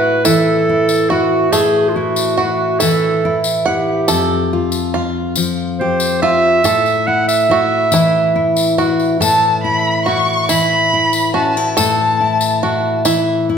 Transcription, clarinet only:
Already playing: B4
0.25 A4
1.10 F#4
1.52 G#4
1.89 F4
1.95 F#4
2.80 A4
3.65 G4
5.80 C5
6.22 E5
7.07 F#5
7.28 E5

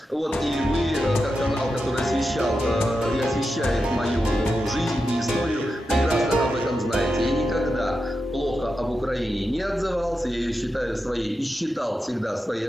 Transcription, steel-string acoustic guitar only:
0.32 C3 D#3 G#3 C4 F4
0.73 D#3 G#3 C4 F4
0.94 D#3 G#3 C4 F4
1.15 muted steel-string acoustic guitar stroke
1.36 G#3 C#4 F4
1.57 F3 G#3 C#4 F4
1.97 C#3 F3 G#3 C4 F4
2.39 F3 G#3 C4 F4
2.60 F3 G#3 C4 F4
2.81 muted steel-string acoustic guitar stroke
3.02 G#3 C#4 F4
3.22 F3 G#3 C#4 F4
3.63 C3 D#3 G#3 C4 F4
4.04 D#3 G#3 C4 F4
4.25 D#3 G#3 C4 F4
4.45 muted steel-string acoustic guitar stroke
4.66 G#3 C#4 F4
4.87 F3 G#3 C#4 F4
5.28 G#3 C4 C#4
5.90 G#3 C4 C#4
6.10 G#3 A#3 C#4
6.31 G#3 A#3 C#4
6.93 F2 C3 D#3 G#3 C4 F4

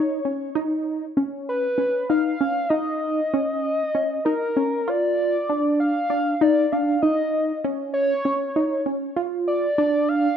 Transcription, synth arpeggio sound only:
Already playing: D#4
0.25 C#4
0.55 D#4
1.17 C#4
1.78 C#4
2.10 D#4
2.41 C#4
2.70 D#4
3.34 C#4
3.95 C#4
4.26 D#4
4.57 C#4
4.88 F4
5.50 D4
6.10 D4
6.41 D#4
6.73 D4
7.03 D#4
7.64 C#4
8.25 C#4
8.56 D#4
8.86 C#4
9.16 F4
9.78 D4

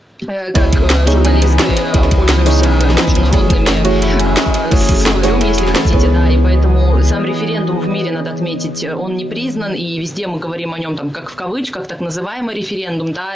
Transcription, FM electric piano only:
0.54 B3 E4 G#4 C#5 D#5
1.06 B3 D#4 E4 G#4 C#5
1.93 B3 E4 G#4 C#5 D#5
2.45 B3 D#4 E4 G#4 C#5
3.31 A3 E4 F#4 G#4 C#5
3.84 A3 E4 F#4 G#4 C#5
4.70 A3 E4 F#4 G#4 C#5
5.23 A3 E4 F#4 G#4 C#5
5.91 B3 D#4 E4 G#4 C#5

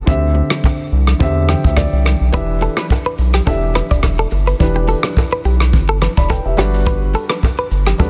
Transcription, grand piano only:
0.06 D3 C4 G4 E5
1.19 D3 C4 G4 E5
1.49 G5
1.64 E5
1.77 D5
2.32 E3 D4 G4 E5
3.46 E3 D4 G4 E5
4.59 E3 D4 G4 B4
6.17 D5 B5
6.30 B4 G5
6.46 G4 E5
6.57 G3 D4 F#4 B4
7.98 G3 D4 F#4 B4

